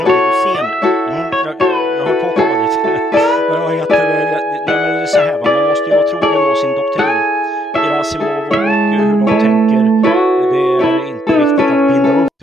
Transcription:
0.05 E4 F#4 A4 C#5
0.10 C#5
0.55 E5
0.82 E4 F#4 A4 C#5
1.32 C#5
1.60 E4 F#4 A4 B4 C#5
2.06 E4 F#4 A4
2.36 E4 F#4 A4 C#5
2.84 E4 F#4 A4
3.12 E4 G#4 B4 D5
3.17 B4
3.90 E4 G#4 B4 D5 G#5
4.67 E4 G#4 B4 D5 F#5
5.13 E4 G#4 D5 E5
5.44 E4 G#4 B4 D5
5.91 E4 G#4 D5
6.21 E4 G#4 A4 C#5 D5
6.34 C#5
6.98 E4 G#4 A4 C#5 G#5
7.74 E4 G#4 A4 C#5 E5
8.20 E4 G#4 A4
8.51 E4 C#5 A5
8.57 G#3
8.98 E4 G#4
9.27 E4 A4 B4 C#5
9.31 A3
10.03 E4 F#4 A4 B4 C#5
10.79 E4 A4 B4 C#5
10.84 E4
11.27 D4 E4 A4 B4
11.58 C#4 E4 A4 B4 C#5
12.04 E4 A4 B4

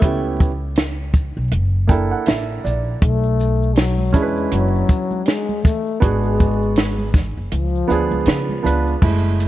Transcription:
Already playing: A3
0.00 C#2 B3 C#4 E4 G4, kick, closed hi-hat
0.40 kick, shaker
0.76 snare, closed hi-hat
1.14 kick, shaker
1.37 B1
1.51 F#1, closed hi-hat
1.87 A#3 D4 E4 A4 G5, kick, shaker
2.11 F#5
2.26 A1 E5, snare, closed hi-hat
2.64 A#1 D5, shaker
3.02 B1 A3, kick, closed hi-hat, shaker
3.23 shaker
3.39 shaker
3.62 shaker
3.76 F#3, snare, closed hi-hat, shaker
3.98 high conga, shaker
4.12 E2 G#3 C#4 D4 E4 G#4, kick, low conga, shaker
4.22 B4
4.37 shaker
4.52 F#1 F#3, closed hi-hat, high conga, shaker
4.76 shaker
4.89 kick, shaker
5.11 high conga, shaker
5.26 G#3, snare, closed hi-hat, shaker
5.49 high conga, shaker
5.63 A3, kick, low conga, shaker
5.66 shaker
5.86 shaker
6.00 G#1 G#3 B3 D4 F#4 G#4, kick, closed hi-hat, shaker
6.23 shaker
6.39 kick, shaker
6.62 shaker
6.76 snare, closed hi-hat, shaker
6.98 high conga, shaker
7.14 kick, snare, low conga, shaker
7.37 F#1, shaker
7.51 C#2 F3, closed hi-hat, high conga, shaker
7.75 shaker
7.88 D2 B3 D4 F4 G#4, shaker
8.11 C#2, high conga, shaker
8.26 C#3, snare, closed hi-hat, shaker
8.49 high conga, shaker
8.63 C#2 B3 D4 F4 B4, closed hi-hat, low conga, shaker
8.66 shaker
8.87 shaker
9.01 F#1 G#3 A3 E4, kick, crash, shaker
9.24 shaker
9.39 closed hi-hat, shaker

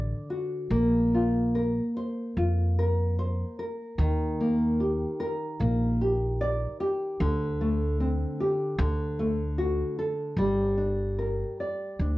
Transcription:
Already playing: A1 D3 D5
0.30 F#4
0.70 A#1 A#3
1.14 F4
1.55 A#4
1.96 C5
2.37 F2 F4
2.78 A#4
3.19 C5
3.59 A#4
3.98 D#2 D#3
4.41 A#3
4.80 G4
5.20 A#4
5.60 A#1 A#3
6.01 G4
6.41 D5
6.80 G4
7.20 D2 D3
7.61 A3
8.00 C4
8.40 G4
8.78 D2 D3
9.19 A3
9.58 F#4
9.99 A4
10.37 G1 G3
10.78 D4
11.19 A#4
11.60 D5
11.99 D2 D4

